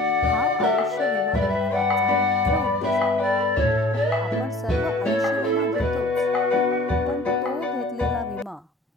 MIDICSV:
0, 0, Header, 1, 6, 480
1, 0, Start_track
1, 0, Key_signature, 2, "minor"
1, 0, Tempo, 741656
1, 869, Time_signature, 3, 2, 24, 8
1, 5451, End_track
2, 0, Start_track
2, 0, Title_t, "Charango"
2, 0, Program_c, 0, 24
2, 0, Note_on_c, 0, 69, 61
2, 0, Note_on_c, 0, 74, 58
2, 0, Note_on_c, 0, 78, 64
2, 139, Note_off_c, 0, 69, 0
2, 144, Note_off_c, 0, 74, 0
2, 146, Note_off_c, 0, 78, 0
2, 147, Note_on_c, 0, 69, 60
2, 152, Note_on_c, 0, 74, 65
2, 154, Note_on_c, 0, 78, 64
2, 258, Note_off_c, 0, 78, 0
2, 265, Note_off_c, 0, 74, 0
2, 266, Note_on_c, 0, 78, 50
2, 268, Note_off_c, 0, 69, 0
2, 273, Note_on_c, 0, 74, 40
2, 380, Note_off_c, 0, 74, 0
2, 384, Note_off_c, 0, 78, 0
2, 388, Note_on_c, 0, 74, 80
2, 389, Note_on_c, 0, 69, 75
2, 392, Note_on_c, 0, 78, 84
2, 615, Note_off_c, 0, 69, 0
2, 621, Note_off_c, 0, 74, 0
2, 621, Note_off_c, 0, 78, 0
2, 623, Note_on_c, 0, 69, 52
2, 628, Note_on_c, 0, 74, 58
2, 628, Note_on_c, 0, 78, 62
2, 736, Note_off_c, 0, 78, 0
2, 744, Note_on_c, 0, 78, 57
2, 746, Note_off_c, 0, 69, 0
2, 749, Note_off_c, 0, 74, 0
2, 758, Note_on_c, 0, 74, 41
2, 866, Note_off_c, 0, 74, 0
2, 866, Note_off_c, 0, 78, 0
2, 867, Note_on_c, 0, 79, 51
2, 872, Note_on_c, 0, 71, 60
2, 873, Note_on_c, 0, 74, 64
2, 876, Note_on_c, 0, 83, 65
2, 1099, Note_off_c, 0, 79, 0
2, 1104, Note_off_c, 0, 71, 0
2, 1107, Note_off_c, 0, 74, 0
2, 1107, Note_on_c, 0, 79, 58
2, 1112, Note_off_c, 0, 83, 0
2, 1112, Note_on_c, 0, 71, 57
2, 1115, Note_on_c, 0, 74, 63
2, 1120, Note_on_c, 0, 83, 63
2, 1225, Note_off_c, 0, 83, 0
2, 1228, Note_off_c, 0, 79, 0
2, 1230, Note_off_c, 0, 71, 0
2, 1232, Note_off_c, 0, 74, 0
2, 1233, Note_on_c, 0, 83, 57
2, 1241, Note_on_c, 0, 74, 51
2, 1244, Note_on_c, 0, 71, 45
2, 1344, Note_off_c, 0, 71, 0
2, 1344, Note_off_c, 0, 83, 0
2, 1345, Note_off_c, 0, 74, 0
2, 1347, Note_on_c, 0, 67, 75
2, 1351, Note_on_c, 0, 71, 76
2, 1352, Note_on_c, 0, 83, 87
2, 1353, Note_on_c, 0, 74, 83
2, 1588, Note_off_c, 0, 67, 0
2, 1590, Note_off_c, 0, 71, 0
2, 1591, Note_off_c, 0, 74, 0
2, 1591, Note_off_c, 0, 83, 0
2, 1596, Note_on_c, 0, 79, 62
2, 1598, Note_on_c, 0, 71, 60
2, 1601, Note_on_c, 0, 74, 68
2, 1602, Note_on_c, 0, 83, 67
2, 1701, Note_off_c, 0, 83, 0
2, 1708, Note_off_c, 0, 74, 0
2, 1709, Note_on_c, 0, 83, 50
2, 1711, Note_off_c, 0, 71, 0
2, 1712, Note_off_c, 0, 79, 0
2, 1716, Note_on_c, 0, 74, 49
2, 1719, Note_on_c, 0, 71, 38
2, 1822, Note_off_c, 0, 71, 0
2, 1827, Note_off_c, 0, 74, 0
2, 1829, Note_off_c, 0, 83, 0
2, 1830, Note_on_c, 0, 71, 59
2, 1831, Note_on_c, 0, 79, 56
2, 1835, Note_on_c, 0, 74, 67
2, 1837, Note_on_c, 0, 83, 65
2, 2052, Note_off_c, 0, 79, 0
2, 2055, Note_off_c, 0, 74, 0
2, 2056, Note_off_c, 0, 71, 0
2, 2060, Note_on_c, 0, 79, 55
2, 2063, Note_off_c, 0, 83, 0
2, 2063, Note_on_c, 0, 74, 64
2, 2064, Note_on_c, 0, 71, 63
2, 2071, Note_on_c, 0, 83, 62
2, 2184, Note_off_c, 0, 79, 0
2, 2184, Note_off_c, 0, 83, 0
2, 2186, Note_off_c, 0, 74, 0
2, 2187, Note_off_c, 0, 71, 0
2, 2192, Note_on_c, 0, 83, 51
2, 2201, Note_on_c, 0, 74, 47
2, 2204, Note_on_c, 0, 71, 42
2, 2304, Note_on_c, 0, 73, 72
2, 2306, Note_off_c, 0, 71, 0
2, 2306, Note_on_c, 0, 76, 69
2, 2307, Note_off_c, 0, 83, 0
2, 2308, Note_off_c, 0, 74, 0
2, 2309, Note_on_c, 0, 64, 79
2, 2310, Note_on_c, 0, 69, 82
2, 2310, Note_on_c, 0, 81, 77
2, 2538, Note_off_c, 0, 76, 0
2, 2540, Note_off_c, 0, 64, 0
2, 2542, Note_off_c, 0, 69, 0
2, 2545, Note_off_c, 0, 81, 0
2, 2545, Note_on_c, 0, 76, 63
2, 2547, Note_off_c, 0, 73, 0
2, 2548, Note_on_c, 0, 64, 64
2, 2550, Note_on_c, 0, 69, 61
2, 2553, Note_on_c, 0, 81, 70
2, 2662, Note_off_c, 0, 81, 0
2, 2666, Note_off_c, 0, 69, 0
2, 2667, Note_off_c, 0, 76, 0
2, 2668, Note_off_c, 0, 64, 0
2, 2670, Note_on_c, 0, 81, 55
2, 2674, Note_on_c, 0, 69, 52
2, 2679, Note_on_c, 0, 64, 50
2, 2789, Note_off_c, 0, 64, 0
2, 2789, Note_off_c, 0, 69, 0
2, 2790, Note_off_c, 0, 81, 0
2, 2794, Note_on_c, 0, 76, 58
2, 2797, Note_on_c, 0, 64, 66
2, 2797, Note_on_c, 0, 69, 68
2, 2802, Note_on_c, 0, 81, 68
2, 3025, Note_off_c, 0, 76, 0
2, 3029, Note_off_c, 0, 64, 0
2, 3030, Note_off_c, 0, 69, 0
2, 3033, Note_on_c, 0, 76, 64
2, 3035, Note_off_c, 0, 81, 0
2, 3037, Note_on_c, 0, 64, 65
2, 3038, Note_on_c, 0, 69, 67
2, 3043, Note_on_c, 0, 81, 71
2, 3148, Note_off_c, 0, 81, 0
2, 3151, Note_off_c, 0, 76, 0
2, 3153, Note_off_c, 0, 64, 0
2, 3154, Note_off_c, 0, 69, 0
2, 3156, Note_on_c, 0, 81, 47
2, 3161, Note_on_c, 0, 69, 45
2, 3166, Note_on_c, 0, 64, 40
2, 3268, Note_off_c, 0, 64, 0
2, 3268, Note_off_c, 0, 69, 0
2, 3271, Note_off_c, 0, 81, 0
2, 3271, Note_on_c, 0, 73, 84
2, 3275, Note_on_c, 0, 64, 83
2, 3275, Note_on_c, 0, 76, 77
2, 3276, Note_on_c, 0, 69, 90
2, 3279, Note_on_c, 0, 81, 93
2, 3504, Note_off_c, 0, 76, 0
2, 3510, Note_off_c, 0, 64, 0
2, 3510, Note_off_c, 0, 73, 0
2, 3512, Note_on_c, 0, 76, 56
2, 3513, Note_off_c, 0, 69, 0
2, 3514, Note_off_c, 0, 81, 0
2, 3518, Note_on_c, 0, 64, 56
2, 3522, Note_on_c, 0, 69, 66
2, 3522, Note_on_c, 0, 81, 64
2, 3616, Note_off_c, 0, 81, 0
2, 3621, Note_off_c, 0, 69, 0
2, 3624, Note_on_c, 0, 81, 51
2, 3628, Note_off_c, 0, 64, 0
2, 3629, Note_on_c, 0, 69, 47
2, 3630, Note_off_c, 0, 76, 0
2, 3636, Note_on_c, 0, 64, 45
2, 3745, Note_off_c, 0, 64, 0
2, 3747, Note_off_c, 0, 81, 0
2, 3747, Note_on_c, 0, 71, 51
2, 3749, Note_off_c, 0, 69, 0
2, 3754, Note_on_c, 0, 74, 63
2, 3756, Note_on_c, 0, 78, 62
2, 3979, Note_off_c, 0, 71, 0
2, 3984, Note_off_c, 0, 74, 0
2, 3986, Note_off_c, 0, 78, 0
2, 3987, Note_on_c, 0, 71, 59
2, 3991, Note_on_c, 0, 74, 70
2, 3994, Note_on_c, 0, 78, 66
2, 4092, Note_off_c, 0, 78, 0
2, 4100, Note_on_c, 0, 78, 61
2, 4101, Note_off_c, 0, 74, 0
2, 4108, Note_off_c, 0, 71, 0
2, 4109, Note_on_c, 0, 74, 50
2, 4206, Note_off_c, 0, 74, 0
2, 4208, Note_on_c, 0, 71, 71
2, 4209, Note_off_c, 0, 78, 0
2, 4214, Note_on_c, 0, 74, 75
2, 4217, Note_on_c, 0, 78, 82
2, 4445, Note_off_c, 0, 71, 0
2, 4450, Note_off_c, 0, 74, 0
2, 4452, Note_on_c, 0, 71, 63
2, 4454, Note_off_c, 0, 78, 0
2, 4458, Note_on_c, 0, 74, 66
2, 4462, Note_on_c, 0, 78, 78
2, 4563, Note_off_c, 0, 78, 0
2, 4568, Note_off_c, 0, 74, 0
2, 4571, Note_on_c, 0, 78, 56
2, 4576, Note_on_c, 0, 74, 44
2, 4581, Note_off_c, 0, 71, 0
2, 4688, Note_off_c, 0, 74, 0
2, 4692, Note_off_c, 0, 78, 0
2, 4692, Note_on_c, 0, 71, 67
2, 4695, Note_on_c, 0, 74, 78
2, 4700, Note_on_c, 0, 78, 73
2, 4915, Note_off_c, 0, 71, 0
2, 4923, Note_off_c, 0, 74, 0
2, 4923, Note_on_c, 0, 71, 63
2, 4927, Note_off_c, 0, 78, 0
2, 4931, Note_on_c, 0, 74, 65
2, 4935, Note_on_c, 0, 78, 73
2, 5041, Note_off_c, 0, 78, 0
2, 5048, Note_off_c, 0, 74, 0
2, 5049, Note_on_c, 0, 78, 56
2, 5055, Note_on_c, 0, 74, 47
2, 5056, Note_off_c, 0, 71, 0
2, 5166, Note_off_c, 0, 74, 0
2, 5168, Note_off_c, 0, 78, 0
2, 5171, Note_on_c, 0, 71, 73
2, 5174, Note_on_c, 0, 74, 76
2, 5175, Note_on_c, 0, 78, 83
2, 5408, Note_off_c, 0, 71, 0
2, 5416, Note_off_c, 0, 74, 0
2, 5416, Note_on_c, 0, 71, 56
2, 5423, Note_off_c, 0, 78, 0
2, 5424, Note_on_c, 0, 74, 61
2, 5429, Note_on_c, 0, 78, 72
2, 5451, Note_off_c, 0, 71, 0
2, 5451, Note_off_c, 0, 74, 0
2, 5451, Note_off_c, 0, 78, 0
2, 5451, End_track
3, 0, Start_track
3, 0, Title_t, "Pan flute"
3, 0, Program_c, 1, 75
3, 0, Note_on_c, 1, 78, 116
3, 404, Note_on_c, 1, 76, 92
3, 414, Note_off_c, 1, 78, 0
3, 573, Note_off_c, 1, 76, 0
3, 577, Note_on_c, 1, 76, 68
3, 635, Note_on_c, 1, 74, 91
3, 644, Note_off_c, 1, 76, 0
3, 872, Note_on_c, 1, 76, 92
3, 882, Note_off_c, 1, 74, 0
3, 911, Note_on_c, 1, 74, 80
3, 920, Note_off_c, 1, 76, 0
3, 959, Note_on_c, 1, 76, 93
3, 968, Note_off_c, 1, 74, 0
3, 1122, Note_on_c, 1, 78, 116
3, 1132, Note_off_c, 1, 76, 0
3, 1666, Note_off_c, 1, 78, 0
3, 1838, Note_on_c, 1, 76, 96
3, 2074, Note_off_c, 1, 76, 0
3, 2083, Note_on_c, 1, 74, 98
3, 2313, Note_on_c, 1, 73, 90
3, 2322, Note_off_c, 1, 74, 0
3, 2551, Note_off_c, 1, 73, 0
3, 2561, Note_on_c, 1, 76, 90
3, 2841, Note_off_c, 1, 76, 0
3, 3039, Note_on_c, 1, 71, 89
3, 3258, Note_off_c, 1, 71, 0
3, 3269, Note_on_c, 1, 73, 87
3, 3520, Note_on_c, 1, 69, 88
3, 3530, Note_off_c, 1, 73, 0
3, 3711, Note_on_c, 1, 74, 58
3, 3721, Note_off_c, 1, 69, 0
3, 3761, Note_on_c, 1, 71, 87
3, 3771, Note_off_c, 1, 74, 0
3, 4955, Note_off_c, 1, 71, 0
3, 5451, End_track
4, 0, Start_track
4, 0, Title_t, "Quena"
4, 0, Program_c, 2, 77
4, 0, Note_on_c, 2, 74, 100
4, 412, Note_on_c, 2, 69, 85
4, 422, Note_off_c, 2, 74, 0
4, 586, Note_off_c, 2, 69, 0
4, 589, Note_on_c, 2, 71, 60
4, 648, Note_on_c, 2, 69, 77
4, 658, Note_off_c, 2, 71, 0
4, 874, Note_on_c, 2, 71, 82
4, 884, Note_off_c, 2, 69, 0
4, 924, Note_on_c, 2, 69, 70
4, 934, Note_off_c, 2, 71, 0
4, 971, Note_on_c, 2, 71, 88
4, 981, Note_off_c, 2, 69, 0
4, 1130, Note_on_c, 2, 74, 94
4, 1140, Note_off_c, 2, 71, 0
4, 1844, Note_on_c, 2, 71, 81
4, 1853, Note_off_c, 2, 74, 0
4, 2076, Note_off_c, 2, 71, 0
4, 2089, Note_on_c, 2, 69, 73
4, 2318, Note_off_c, 2, 69, 0
4, 2318, Note_on_c, 2, 69, 82
4, 2554, Note_off_c, 2, 69, 0
4, 2558, Note_on_c, 2, 71, 78
4, 2839, Note_off_c, 2, 71, 0
4, 3026, Note_on_c, 2, 66, 72
4, 3250, Note_off_c, 2, 66, 0
4, 3276, Note_on_c, 2, 69, 80
4, 3521, Note_on_c, 2, 64, 68
4, 3531, Note_off_c, 2, 69, 0
4, 3721, Note_on_c, 2, 71, 51
4, 3730, Note_off_c, 2, 64, 0
4, 3765, Note_on_c, 2, 66, 84
4, 3775, Note_off_c, 2, 71, 0
4, 4957, Note_off_c, 2, 66, 0
4, 5451, End_track
5, 0, Start_track
5, 0, Title_t, "Nylon-string guitar"
5, 0, Program_c, 3, 24
5, 0, Note_on_c, 3, 50, 66
5, 0, Note_on_c, 3, 57, 49
5, 0, Note_on_c, 3, 62, 45
5, 0, Note_on_c, 3, 66, 56
5, 372, Note_off_c, 3, 57, 0
5, 374, Note_off_c, 3, 62, 0
5, 376, Note_off_c, 3, 66, 0
5, 380, Note_on_c, 3, 57, 51
5, 384, Note_on_c, 3, 62, 49
5, 386, Note_on_c, 3, 66, 57
5, 843, Note_off_c, 3, 50, 0
5, 850, Note_off_c, 3, 57, 0
5, 852, Note_off_c, 3, 62, 0
5, 853, Note_off_c, 3, 66, 0
5, 868, Note_on_c, 3, 43, 67
5, 1345, Note_on_c, 3, 59, 51
5, 1348, Note_on_c, 3, 62, 48
5, 1351, Note_on_c, 3, 67, 55
5, 1809, Note_off_c, 3, 59, 0
5, 1810, Note_off_c, 3, 62, 0
5, 1812, Note_off_c, 3, 67, 0
5, 1816, Note_on_c, 3, 59, 53
5, 1820, Note_on_c, 3, 62, 49
5, 1820, Note_on_c, 3, 67, 59
5, 2283, Note_off_c, 3, 43, 0
5, 2288, Note_off_c, 3, 59, 0
5, 2289, Note_off_c, 3, 62, 0
5, 2290, Note_off_c, 3, 67, 0
5, 2308, Note_on_c, 3, 45, 66
5, 2786, Note_on_c, 3, 57, 51
5, 2791, Note_on_c, 3, 61, 46
5, 2794, Note_on_c, 3, 64, 59
5, 3254, Note_off_c, 3, 57, 0
5, 3254, Note_off_c, 3, 61, 0
5, 3257, Note_off_c, 3, 64, 0
5, 3268, Note_on_c, 3, 57, 54
5, 3272, Note_on_c, 3, 61, 48
5, 3272, Note_on_c, 3, 64, 58
5, 3722, Note_off_c, 3, 45, 0
5, 3734, Note_off_c, 3, 57, 0
5, 3735, Note_off_c, 3, 61, 0
5, 3736, Note_off_c, 3, 64, 0
5, 3742, Note_on_c, 3, 47, 67
5, 4225, Note_on_c, 3, 59, 52
5, 4229, Note_on_c, 3, 62, 47
5, 4232, Note_on_c, 3, 66, 56
5, 4688, Note_off_c, 3, 59, 0
5, 4692, Note_off_c, 3, 62, 0
5, 4692, Note_off_c, 3, 66, 0
5, 4696, Note_on_c, 3, 59, 53
5, 4700, Note_on_c, 3, 62, 46
5, 4700, Note_on_c, 3, 66, 57
5, 5160, Note_off_c, 3, 47, 0
5, 5168, Note_off_c, 3, 59, 0
5, 5170, Note_off_c, 3, 62, 0
5, 5170, Note_off_c, 3, 66, 0
5, 5188, Note_on_c, 3, 47, 59
5, 5451, Note_off_c, 3, 47, 0
5, 5451, End_track
6, 0, Start_track
6, 0, Title_t, "Bombo"
6, 144, Note_on_c, 9, 43, 68
6, 209, Note_off_c, 9, 43, 0
6, 508, Note_on_c, 9, 37, 54
6, 573, Note_off_c, 9, 37, 0
6, 863, Note_on_c, 9, 43, 68
6, 928, Note_off_c, 9, 43, 0
6, 1233, Note_on_c, 9, 37, 61
6, 1297, Note_off_c, 9, 37, 0
6, 1355, Note_on_c, 9, 37, 22
6, 1420, Note_off_c, 9, 37, 0
6, 1591, Note_on_c, 9, 43, 69
6, 1656, Note_off_c, 9, 43, 0
6, 1952, Note_on_c, 9, 37, 56
6, 2017, Note_off_c, 9, 37, 0
6, 2312, Note_on_c, 9, 43, 81
6, 2376, Note_off_c, 9, 43, 0
6, 2668, Note_on_c, 9, 37, 66
6, 2733, Note_off_c, 9, 37, 0
6, 2796, Note_on_c, 9, 37, 22
6, 2860, Note_off_c, 9, 37, 0
6, 3031, Note_on_c, 9, 43, 73
6, 3096, Note_off_c, 9, 43, 0
6, 3392, Note_on_c, 9, 37, 55
6, 3457, Note_off_c, 9, 37, 0
6, 3751, Note_on_c, 9, 43, 68
6, 3816, Note_off_c, 9, 43, 0
6, 4109, Note_on_c, 9, 37, 58
6, 4174, Note_off_c, 9, 37, 0
6, 4230, Note_on_c, 9, 37, 21
6, 4295, Note_off_c, 9, 37, 0
6, 4347, Note_on_c, 9, 37, 23
6, 4411, Note_off_c, 9, 37, 0
6, 4465, Note_on_c, 9, 43, 70
6, 4530, Note_off_c, 9, 43, 0
6, 4593, Note_on_c, 9, 37, 23
6, 4657, Note_off_c, 9, 37, 0
6, 4707, Note_on_c, 9, 37, 25
6, 4772, Note_off_c, 9, 37, 0
6, 4826, Note_on_c, 9, 37, 54
6, 4891, Note_off_c, 9, 37, 0
6, 5184, Note_on_c, 9, 43, 69
6, 5249, Note_off_c, 9, 43, 0
6, 5451, End_track
0, 0, End_of_file